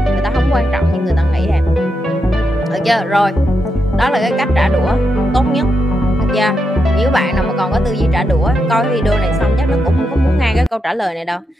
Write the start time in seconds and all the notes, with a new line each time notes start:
Already playing: G1 D3 G3 C4 E4 B4
0.06 G3 D5
0.34 C2 E3 D5
0.53 G3
0.82 E2 E3
0.93 F#3
1.10 D2 A3
1.33 C#3
1.38 F#3
1.46 D2 F#3
1.67 D2 E3
1.76 F#3 B4
2.04 E3 A4 C#5
2.23 A1 F#3
2.32 A3 D5
2.62 E3
2.80 E3
3.36 D2 C#4
3.47 G1 D3 F#3
3.59 G3
3.65 A3
3.74 G1 B3
3.93 G1 G3
4.02 B4
4.21 F#3
4.31 G3 C5
4.48 D2 F#4
4.59 F#3 D5
4.78 F#3
4.87 G1 A3 B4
5.16 G3 A4
5.34 B1
5.45 F#3
5.63 G1 G3
5.91 F#3
6.02 G1 F#3
6.19 G1 A3
6.29 C5
6.48 G3
6.57 D5
6.76 D2 F#3
6.85 G3 E5
7.14 F#3 C5
7.33 D1 F#3
7.42 A3 B4
7.72 D1 G3
8.00 C2 E3
8.18 G3
8.28 C2
8.46 C2 E3
8.55 E3 C5
8.74 B3
8.84 D5
8.90 C4 E4 B4
9.03 G1 G3
9.12 E5
9.31 E3
9.40 C2 G3 C5
9.69 E3 B4
9.87 E2 E3
9.98 A3
10.16 D2
10.26 F#3
10.38 F#3 C#4
10.55 D2 E3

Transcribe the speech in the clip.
Người ta không quan trọng như người ta nghĩ em. Được chưa? Rồi, đó là cái cách trả đũa tốt nhất. Được chưa? Những bạn nào mà còn có tư duy trả đũa coi cái video này xong chắc nó cũng không có muốn nghe cái câu trả lời này đâu.